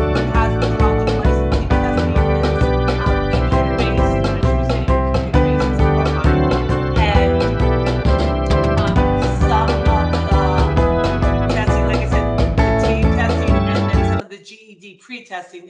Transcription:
Already playing: fingered electric bass D2, tonewheel organ D3 F#3 A3 D4 F#4 A4, grand piano D3 A3 D4 F#4 A4
0.15 fingered electric bass B1, tonewheel organ A3 D4 F#4, cross-stick, closed hi-hat
0.34 fingered electric bass A1, grand piano A3 D4 F#4 A4, kick, closed hi-hat
0.61 cross-stick, closed hi-hat
0.79 fingered electric bass A1, grand piano A3 D4 F#4 A4, kick, closed hi-hat
1.07 tonewheel organ D3 F#3 A3, cross-stick, closed hi-hat
1.24 fingered electric bass C2, grand piano A3 D4 F#4 B4, kick, closed hi-hat
1.52 fingered electric bass F#1, kick, cross-stick, closed hi-hat
1.70 fingered electric bass G1, grand piano G2 B3 D4 G4 B4, tonewheel organ D3 G3 B3, kick, closed hi-hat
1.96 fingered electric bass E2, cross-stick, closed hi-hat
2.15 fingered electric bass D2, grand piano B3 D4 G4 A4, tonewheel organ G4 B4 D5, kick, closed hi-hat
2.42 tonewheel organ D3 G3 B3, cross-stick, closed hi-hat
2.60 fingered electric bass B1, grand piano B3 D4 G4 B4, tonewheel organ G4 B4 D5, kick, closed hi-hat
2.88 cross-stick, closed hi-hat
3.06 fingered electric bass G1, grand piano B3 D4 G4 D5, kick, closed hi-hat
3.33 fingered electric bass B1, tonewheel organ E4 G4 C5, kick, cross-stick, closed hi-hat
3.51 fingered electric bass C2, grand piano C3 C4 E4 G4 C5, tonewheel organ E3 G3 C4, kick, closed hi-hat
3.78 fingered electric bass B1, tonewheel organ C4 E4 G4, cross-stick, closed hi-hat
3.97 fingered electric bass G1, grand piano C4 E4 G4 C5, kick, closed hi-hat
4.23 tonewheel organ E3 G3 C4, cross-stick, closed hi-hat
4.42 fingered electric bass B1, grand piano C4 E4 G4 C5, kick, closed hi-hat
4.69 cross-stick, closed hi-hat
4.88 fingered electric bass C2, grand piano C4 E4 G4 C5, kick, closed hi-hat
5.14 kick, cross-stick, closed hi-hat
5.33 fingered electric bass D2, tonewheel organ D3 G3 B3, grand piano D3 B3 D4 G4 B4, kick, closed hi-hat
5.60 fingered electric bass C2, cross-stick, closed hi-hat
5.79 fingered electric bass D2, grand piano B3 D4 G4 A4, tonewheel organ G4 B4 D5, kick, closed hi-hat
6.05 cross-stick, closed hi-hat
6.19 tonewheel organ D5
6.24 fingered electric bass D2, grand piano D3 C4 D4 F#4 A4, tonewheel organ E3 F#3 C4 F#4 A4 C5, kick, closed hi-hat
6.51 fingered electric bass B1, cross-stick, closed hi-hat
6.60 tonewheel organ B4
6.69 fingered electric bass C2, grand piano C4 D4 F#4 C5, tonewheel organ F#4 A4 C5, kick, closed hi-hat
6.96 fingered electric bass D#2, kick, cross-stick, closed hi-hat
7.06 tonewheel organ E4 G4 B4
7.14 fingered electric bass E2, grand piano E3 B3 E4 G4 B4, tonewheel organ E3 G3 B3, kick, closed hi-hat
7.40 fingered electric bass A1, cross-stick, closed hi-hat
7.59 fingered electric bass B1, grand piano B3 E4 G4 A4, tonewheel organ G4 B4 D5, kick, closed hi-hat
7.86 cross-stick, closed hi-hat
8.01 fingered electric bass D2, grand piano D4, tonewheel organ D5, kick, snare
8.06 grand piano D3 E4 G4 C5, tonewheel organ E3 G3 C4 E4 G4 C5
8.18 snare
8.32 fingered electric bass C2
8.50 fingered electric bass D2, grand piano D4 E4 G4 C5, kick, mid tom
8.63 mid tom
8.77 fingered electric bass F#1, floor tom
8.87 floor tom
8.95 fingered electric bass G1, grand piano G2 B3 D4 G4 B4, kick, closed hi-hat
9.21 fingered electric bass B1, cross-stick, closed hi-hat
9.40 fingered electric bass D2, grand piano B3 D4 G4 D5, tonewheel organ G4 B4 D5, kick, closed hi-hat
9.67 tonewheel organ D3 G3 B3, cross-stick, closed hi-hat
9.85 fingered electric bass E2, grand piano B3 D4 G4 B4, tonewheel organ G4 B4 D5, kick, closed hi-hat
10.13 cross-stick, closed hi-hat
10.31 fingered electric bass D2, grand piano B3 D4 G4 B4, kick, closed hi-hat
10.58 tonewheel organ E4 G#4 B4, kick, cross-stick, closed hi-hat
10.76 fingered electric bass E1, grand piano E3 B3 E4 G#4 B4, tonewheel organ E3 G#3 B3, kick, closed hi-hat
11.03 fingered electric bass F#1, tonewheel organ B3 F#4, cross-stick, closed hi-hat
11.21 fingered electric bass G#1, grand piano B3 E4 G#4 D5, kick, closed hi-hat
11.49 cross-stick, closed hi-hat
11.67 fingered electric bass B1, tonewheel organ E3 G#3 B3, grand piano B3 E4 G#4 D5, kick, closed hi-hat
11.93 cross-stick, closed hi-hat
12.11 fingered electric bass A1, grand piano B3 E4 G#4 D5, kick, closed hi-hat
12.38 fingered electric bass G#1, kick, cross-stick, closed hi-hat
12.57 fingered electric bass A1, grand piano A2 A3 C#4 E4 A4, kick, closed hi-hat
12.83 fingered electric bass C#2, cross-stick, closed hi-hat
13.02 fingered electric bass E2, grand piano A3 C#4 E4 A4, tonewheel organ A4 D5, kick, closed hi-hat
13.29 tonewheel organ E3 A3 C#4, cross-stick, closed hi-hat
13.47 fingered electric bass G2, grand piano A3 C#4 E4 G4, tonewheel organ E4 A4 C#5, kick, closed hi-hat
13.75 cross-stick, closed hi-hat
13.93 fingered electric bass F#2, grand piano A3 C#4 E4 G4, kick, closed hi-hat
14.13 tonewheel organ A#4

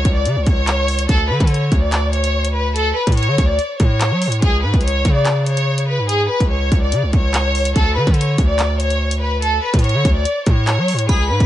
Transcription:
Already playing: violin section C#5, downlifter
0.05 808-style bass C#2, kick, closed hi-hat
0.15 violin section D5
0.25 808-style bass C#3, closed hi-hat
0.36 808-style bass C#2
0.46 808-style bass C#2, violin section C#5, kick, closed hi-hat
0.67 clap, closed hi-hat
0.88 open hi-hat
0.99 closed hi-hat
1.09 808-style bass D2, violin section A4, kick, closed hi-hat
1.30 808-style bass D3, violin section B4
1.40 808-style bass D3, kick, closed hi-hat
1.47 violin section C#5, closed hi-hat
1.54 closed hi-hat
1.72 808-style bass D2, kick, closed hi-hat
1.82 violin section D5
1.92 clap, closed hi-hat
2.13 violin section C#5, closed hi-hat
2.24 closed hi-hat
2.45 closed hi-hat
2.55 violin section B4
2.76 violin section A4, closed hi-hat
2.97 violin section B4
3.07 808-style bass A2, kick, closed hi-hat
3.12 closed hi-hat
3.17 violin section C#5, closed hi-hat
3.23 closed hi-hat
3.28 808-style bass D3
3.38 808-style bass D2, kick, closed hi-hat
3.48 violin section D5
3.59 closed hi-hat
3.80 808-style bass A2, violin section C#5, kick, closed hi-hat
4.01 clap, closed hi-hat
4.11 808-style bass F#3
4.22 open hi-hat
4.27 808-style bass A2
4.32 closed hi-hat
4.42 808-style bass C#2, violin section G#4, kick, closed hi-hat
4.63 808-style bass G#2, violin section B4
4.74 808-style bass C#2, kick, closed hi-hat
4.81 violin section C#5, closed hi-hat
4.88 closed hi-hat
5.05 808-style bass C#3, kick, closed hi-hat
5.15 violin section D5
5.25 clap, closed hi-hat
5.46 violin section C#5, closed hi-hat
5.57 closed hi-hat
5.78 closed hi-hat
5.88 violin section B4
5.99 808-style bass G#2
6.09 violin section G#4, closed hi-hat
6.30 violin section B4
6.40 808-style bass C#2, kick, closed hi-hat
6.51 violin section C#5
6.72 808-style bass C#2, kick, closed hi-hat
6.82 violin section D5
6.92 808-style bass C#3, closed hi-hat
7.03 808-style bass C#2
7.13 808-style bass C#2, violin section C#5, kick, closed hi-hat
7.34 clap, closed hi-hat
7.55 open hi-hat
7.65 closed hi-hat
7.76 808-style bass D2, violin section A4, kick, closed hi-hat
7.96 808-style bass D3, violin section B4
8.07 808-style bass D3, kick, closed hi-hat
8.14 violin section C#5, closed hi-hat
8.21 closed hi-hat
8.38 808-style bass D2, kick, closed hi-hat
8.49 violin section D5
8.59 clap, closed hi-hat
8.80 violin section C#5, closed hi-hat
8.90 closed hi-hat
9.11 closed hi-hat
9.21 violin section B4
9.42 violin section A4, closed hi-hat
9.63 violin section B4
9.74 808-style bass A2, kick, closed hi-hat
9.79 closed hi-hat
9.84 violin section C#5, closed hi-hat
9.89 closed hi-hat
9.94 808-style bass D3
10.05 808-style bass D2, kick, closed hi-hat
10.15 violin section D5
10.25 closed hi-hat
10.46 808-style bass A2, violin section C#5, kick, closed hi-hat
10.67 clap, closed hi-hat
10.78 808-style bass F#3
10.88 open hi-hat
10.93 808-style bass A2
10.99 closed hi-hat
11.09 808-style bass C#2, violin section G#4, synth bell B5, kick, closed hi-hat
11.30 808-style bass G#2, violin section B4
11.40 808-style bass C#2, kick, closed hi-hat

